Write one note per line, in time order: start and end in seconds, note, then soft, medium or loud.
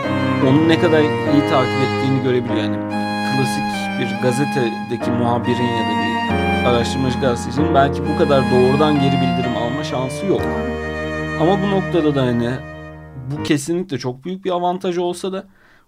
0.03 1.23 G2 medium
0.03 0.49 C3 loud
0.03 1.23 C#4 medium
0.03 1.23 D#4 medium
0.03 0.45 C5 loud
0.03 1.23 D#5 medium
0.44 1.31 A#2 loud
0.44 1.28 A#4 loud
1.25 2.45 G#2 medium
1.25 2.45 C4 medium
1.25 2.46 D#4 medium
1.25 2.49 G#4 loud
1.25 2.46 D#5 medium
1.30 2.51 G#2 loud
2.47 4.97 G#2 medium
2.47 4.98 C4 medium
2.47 4.98 D#4 medium
2.47 4.98 D#5 medium
2.91 3.75 G#3 loud
2.91 3.75 G#5 loud
3.73 4.20 G3 loud
3.73 4.16 G5 loud
4.15 5.03 G#3 medium
4.15 5.02 G#5 loud
5.00 6.26 G2 medium
5.00 6.27 A#3 medium
5.00 6.27 D#4 medium
5.00 6.27 D#5 medium
5.44 6.32 A#3 loud
5.44 6.32 A#5 loud
6.29 7.56 F2 medium
6.29 6.77 G3 loud
6.29 7.56 C#4 medium
6.29 7.56 F4 medium
6.29 7.57 G#4 medium
6.29 6.75 G5 loud
6.74 7.61 G#3 medium
6.74 7.60 G#5 medium
7.57 10.35 F2 medium
7.57 10.34 D4 medium
7.57 10.35 F4 medium
7.57 10.35 A#4 medium
8.03 8.97 G#3 loud
8.03 8.97 G#5 loud
8.95 9.45 F3 medium
8.95 9.45 F5 loud
9.43 9.93 D#3 medium
9.43 9.92 D#5 medium
9.90 10.39 D3 medium
9.90 10.38 D5 medium
10.38 13.32 D#2 medium
10.38 12.85 D#3 medium
10.38 13.32 D#4 soft
10.38 13.32 G4 medium
10.38 13.33 A#4 medium
10.38 12.85 D#5 medium
13.36 13.48 G#2 medium
13.36 13.48 A#4 medium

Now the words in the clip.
onu ne kadar iyi takip ettiğini görebiliyor. Yani klasik bir gazetedeki muhabirin ya da bir araştırmacı gazetecinin belki bu kadar doğrudan geri bildirim alma şansı yok. Doğru. Ama bu noktada da hani bu kesinlikle çok büyük bir avantaj olsa da